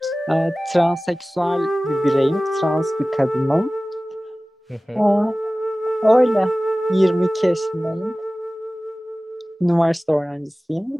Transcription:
Already playing: C5
0.13 D5
0.56 G5
1.42 G4
1.86 A4
2.30 G4
2.77 A4
4.94 A4

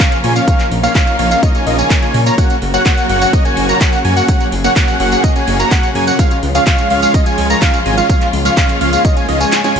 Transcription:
Already playing: C#3 F3 A#3 F4
0.00 A#3 C#4 F4 F5, clap, closed hi-hat, tambourine
0.12 closed hi-hat, tambourine
0.24 A#2 A#3 C#4 F4 C#5 G#5, open hi-hat
0.36 A#3 C#4 F4 C#5 F5, closed hi-hat, tambourine
0.48 A#3 C#4 D#4 F4 C#5 F5, kick, closed hi-hat, tambourine
0.60 clap, closed hi-hat, tambourine
0.72 A#1, open hi-hat
0.83 A#3 C#4 F4 C#5 F5, closed hi-hat, tambourine
0.95 A#3 C#4 F4 C#5 F5, kick, clap, closed hi-hat, tambourine
1.07 closed hi-hat, tambourine
1.19 A#1 A#3 C#4 F4 C#5 F5, open hi-hat
1.31 A#3 C#4 F4 C#5 F5, closed hi-hat, tambourine
1.43 A#3 C#4 F4 C#5 D#5, kick, closed hi-hat, tambourine
1.55 A#3 C#4 F4 C#5 G#5, closed hi-hat, tambourine
1.67 A#1 A#3 C#4 F4 C#5 D#5, open hi-hat
1.79 A#3 C#4 F4 C#5 G#5, closed hi-hat, tambourine
1.90 kick, clap, closed hi-hat, tambourine
2.02 A#3 C#4 F4 C#5 G#5, closed hi-hat, tambourine
2.14 A#2, open hi-hat
2.26 A#3 C#4 F4 C#5 A#5, closed hi-hat, tambourine
2.38 F#3 A#3 F#4 F#5, kick, closed hi-hat, tambourine
2.50 closed hi-hat, tambourine
2.62 F#1, open hi-hat
2.74 A#3 C#4 F#4 C#5 F#5, closed hi-hat, tambourine
2.86 A#3 F#4 F#5, kick, clap, closed hi-hat, tambourine
2.98 closed hi-hat, tambourine
3.09 F#1 A#3 C#4 F#4 C#5 F#5, open hi-hat
3.21 A#3 C#4 F#4 C#5 F#5, closed hi-hat, tambourine
3.33 A#3 C#4 F#4 C#5 D#5, kick, closed hi-hat, tambourine
3.45 A#3 C#4 F#4 C#5 G#5, closed hi-hat, tambourine
3.57 F#1, open hi-hat
3.69 A#3 C#4 F#4 C#5 A#5, closed hi-hat, tambourine
3.81 A#3 C#4 F#4 C#5 F#5, kick, clap, closed hi-hat, tambourine
3.93 closed hi-hat, tambourine
4.05 F#2 A#3 C#4 F#4 C#5 G#5, open hi-hat
4.17 A#3 C#4 F#4 C#5 F#5, closed hi-hat, tambourine
4.28 A#3 C#4 F#4 G#4 C#5 F#5, kick, closed hi-hat, tambourine
4.40 closed hi-hat, tambourine
4.52 F#1, open hi-hat
4.64 A#3 C#4 F#4 C#5 F#5, closed hi-hat, tambourine
4.76 A#3 C#4 F#4 C#5 F#5, kick, clap, closed hi-hat, tambourine
4.88 closed hi-hat, tambourine
5.00 F#1 A#3 C#4 F#4 C#5 F#5, open hi-hat
5.12 A#3 C#4 F#4 C#5 F#5, closed hi-hat, tambourine
5.24 A#3 C#4 F#4 C#5 D#5, kick, closed hi-hat, tambourine
5.36 A#3 C#4 F#4 C#5 G#5, closed hi-hat, tambourine
5.48 F#1, open hi-hat
5.59 A#3 C#4 F#4 C#5 A#5, closed hi-hat, tambourine
5.71 A#3 C#4 F#4 C#5 F#5, kick, clap, closed hi-hat, tambourine
5.83 closed hi-hat, tambourine
5.95 F#2 A#3 C#4 F#4 C#5 G#5, open hi-hat
6.07 A#3 C#4 F#4 C#5 F#5, closed hi-hat, tambourine
6.19 F3 G#3 C#4 F4 C#5 F5, kick, closed hi-hat, tambourine
6.31 closed hi-hat, tambourine
6.43 C#2, open hi-hat
6.55 G#3 C#4 F4 C#5 F5, closed hi-hat, tambourine
6.67 C#4 F4 C#5 F5, kick, clap, closed hi-hat, tambourine
6.79 closed hi-hat, tambourine
6.90 C#2 G#3 C#4 F4 C#5 F5, open hi-hat
7.02 G#3 C#4 F4 C#5 F5, closed hi-hat, tambourine
7.14 G#3 C#4 F4 C#5 D#5, kick, closed hi-hat, tambourine
7.26 G#3 C#4 F4 C#5 G#5, closed hi-hat, tambourine
7.38 C#2, open hi-hat
7.50 G#3 C#4 F4 C#5 A#5, closed hi-hat, tambourine
7.62 G#3 C#4 F4 C#5 F5, kick, clap, closed hi-hat, tambourine
7.74 closed hi-hat, tambourine
7.86 G#1 G#3 C#4 F4 C#5 G#5, open hi-hat
7.98 G#3 C#4 F4 C#5 F5, closed hi-hat, tambourine
8.09 A#3 F4 C#5 F5, kick, closed hi-hat, tambourine
8.21 clap, closed hi-hat, tambourine
8.33 C#2, open hi-hat
8.45 G#3 C#4 F4 C#5 F5, closed hi-hat, tambourine
8.57 G#3 C#4 F4 F5, kick, clap, closed hi-hat, tambourine
8.69 closed hi-hat, tambourine
8.81 C#2 G#3 C#4 F4 C#5 F5, open hi-hat
8.93 G#3 C#4 F4 C#5 F5, closed hi-hat, tambourine
9.05 G#3 C#4 F4 C#5 D#5, kick, closed hi-hat, tambourine
9.17 G#3 C#4 F4 C#5 G#5, closed hi-hat, tambourine
9.28 C#2 G#3 C#4 F4 C#5 D#5, open hi-hat
9.40 G#3 C#4 F4 C#5 G#5, closed hi-hat, tambourine
9.52 snare, clap, closed hi-hat, tambourine
9.64 G#3 C#4 F4 C#5 G#5, snare, closed hi-hat, tambourine
9.76 C#2, open hi-hat

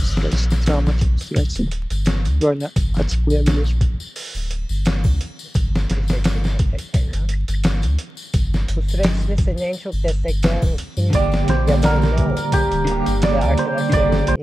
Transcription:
Already playing: G1
0.16 snare, tambourine
0.32 A#1, snare, closed hi-hat
0.50 snare, tambourine, triangle
0.66 snare, closed hi-hat, tambourine
0.86 snare, tambourine
1.01 kick, closed hi-hat
1.21 closed hi-hat, tambourine
1.36 kick, closed hi-hat, tambourine
1.56 D1, closed hi-hat, tambourine
1.71 closed hi-hat
1.90 G1, closed hi-hat, tambourine
2.05 snare, closed hi-hat, tambourine
2.25 D2, closed hi-hat, tambourine
2.41 closed hi-hat
2.60 tambourine
2.76 G1, kick, closed hi-hat, tambourine
2.94 snare, tambourine
3.11 A#1, closed hi-hat
3.30 tambourine
3.46 snare, closed hi-hat, tambourine
3.64 tambourine
3.81 kick, closed hi-hat
4.00 tambourine
4.16 open hi-hat, tambourine
4.35 D1, tambourine, triangle
4.51 closed hi-hat
4.69 G1, tambourine
4.85 snare, closed hi-hat, tambourine
5.04 D2, kick, tambourine, triangle
5.21 closed hi-hat
5.39 tambourine
5.54 G1, kick, closed hi-hat, tambourine
5.75 snare, tambourine
5.90 G1, snare, closed hi-hat
6.08 snare, tambourine, triangle
6.24 snare, closed hi-hat, tambourine
6.44 snare, tambourine
6.59 kick, closed hi-hat
6.78 closed hi-hat, tambourine
6.94 kick, closed hi-hat, tambourine
7.13 G1, closed hi-hat, tambourine
7.29 closed hi-hat
7.48 G1, closed hi-hat, tambourine
7.64 snare, closed hi-hat, tambourine
7.82 D2, closed hi-hat, tambourine
7.99 closed hi-hat
8.17 tambourine
8.33 G1, kick, closed hi-hat, tambourine
8.54 snare, tambourine
8.68 G1, closed hi-hat
8.88 tambourine
9.03 snare, closed hi-hat, tambourine
9.22 tambourine
9.38 kick, closed hi-hat
9.58 tambourine
9.73 tambourine
9.92 G1, tambourine, triangle
10.08 closed hi-hat
10.28 G1, tambourine
10.42 snare, closed hi-hat, tambourine
10.62 D1, kick, tambourine, triangle
10.78 closed hi-hat
10.97 G2, tambourine
11.10 G1 D3 G3, kick, closed hi-hat, tambourine
11.14 A#3 G4 D5
11.32 snare, tambourine
11.48 A#1 C5, snare, closed hi-hat
11.67 snare, tambourine, triangle
11.82 A#4, snare, closed hi-hat, tambourine
12.02 snare, tambourine
12.18 kick, closed hi-hat
12.37 closed hi-hat, tambourine
12.52 G4, kick, closed hi-hat, tambourine
12.72 D1, closed hi-hat, tambourine
12.85 D3 G3, closed hi-hat
12.89 A#3 G4
13.06 G1, closed hi-hat, tambourine
13.22 D5, snare, closed hi-hat, tambourine
13.41 D2, closed hi-hat, tambourine
13.58 C5, closed hi-hat
13.78 tambourine
13.90 G1 D3 G3 D5, kick, closed hi-hat, tambourine
13.94 A#3 G4
14.12 snare, tambourine
14.27 A#1 C5, closed hi-hat

